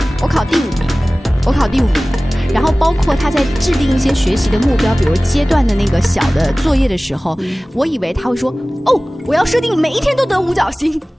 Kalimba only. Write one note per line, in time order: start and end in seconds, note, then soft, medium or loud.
2.49 2.55 G4 medium
2.59 2.64 G4 medium
3.20 3.42 E4 medium
3.91 4.18 C4 medium
8.17 8.23 G4 medium
8.26 8.32 G4 medium
8.53 8.59 D4 medium
8.62 8.68 D4 medium
9.42 9.91 E4 medium